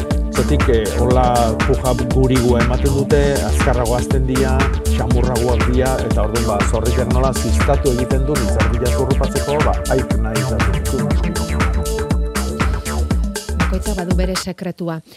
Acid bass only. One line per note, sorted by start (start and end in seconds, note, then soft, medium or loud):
0.11 0.15 D1 medium
0.36 0.50 C2 medium
0.49 0.59 D2 loud
0.61 0.71 F2 medium
0.73 0.78 E2 medium
0.86 1.00 D2 loud
0.99 1.03 C2 medium
1.11 1.21 D2 loud
1.23 1.28 F3 loud
1.36 1.50 C2 medium
1.49 1.58 D2 loud
1.61 1.71 F2 medium
1.74 1.80 D2 medium
1.98 2.02 D2 medium
2.10 2.15 D1 medium
2.36 2.40 D2 loud
2.49 2.53 D2 medium
2.61 2.65 D3 loud
2.73 2.87 C2 loud
2.86 3.00 G2 medium
2.98 3.05 C3 medium
3.11 3.21 D2 loud
3.23 3.27 F3 loud
3.36 3.43 D2 medium
3.48 3.58 D2 loud
3.73 3.80 D2 medium
3.98 4.02 D2 medium
4.11 4.15 D1 medium
4.36 4.50 C2 medium
4.49 4.59 D2 loud
4.61 4.71 F2 medium
4.74 4.78 E2 medium
4.86 5.00 D2 loud
4.99 5.03 C2 medium
5.11 5.21 D2 loud
5.24 5.28 F3 loud
5.36 5.43 D2 medium
5.49 5.59 D2 loud
5.61 5.71 F2 medium
5.74 5.80 D2 medium
5.99 6.03 D2 medium
6.11 6.15 D1 medium
6.36 6.50 C2 medium
6.49 6.59 D2 loud
6.61 6.71 F2 medium
6.74 6.78 E2 medium
6.86 7.00 D2 loud
6.99 7.03 C2 medium
7.11 7.21 D2 loud
7.24 7.28 F3 loud
7.36 7.43 D2 medium
7.49 7.59 D2 loud
7.61 7.71 F2 medium
7.74 7.80 D2 medium
7.99 8.03 D2 medium
8.11 8.15 D1 medium
8.36 8.50 C2 medium
8.49 8.59 D2 loud
8.61 8.71 F2 medium
8.74 8.78 E2 medium
8.86 9.00 D2 loud
8.99 9.03 C2 medium
9.11 9.21 D2 loud
9.23 9.27 F3 loud
9.36 9.43 D2 medium
9.48 9.58 D2 loud
9.61 9.71 F2 medium
9.73 9.80 D2 medium
9.99 10.03 D2 medium
10.11 10.15 D1 medium
10.36 10.50 C3 loud
10.49 10.59 A2 medium
10.61 10.71 G2 loud
10.74 10.78 D3 loud
10.86 10.90 F2 medium
10.99 11.09 D3 medium
11.11 11.21 D2 loud
11.24 11.28 F3 loud
11.36 11.43 D2 medium
11.49 11.59 D2 loud
11.61 11.71 F2 medium
11.74 11.80 D2 medium
11.99 12.03 D2 medium
12.11 12.15 D1 medium
12.36 12.50 C2 medium
12.49 12.59 D2 loud
12.61 12.71 F2 medium
12.74 12.78 E2 medium
12.86 13.00 D2 loud
12.99 13.03 C2 medium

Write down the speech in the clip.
Zatik, e, hola puja gurigua ematen dute, azkarrago azten dira, xamurragoak dira, eta orduan ba, zorriak nola ziztatu egiten du, izardia zurrupatzeko, ba, aik nahi izaten ditu, noski. Mhm. Bakoitzak badu bere sekretua.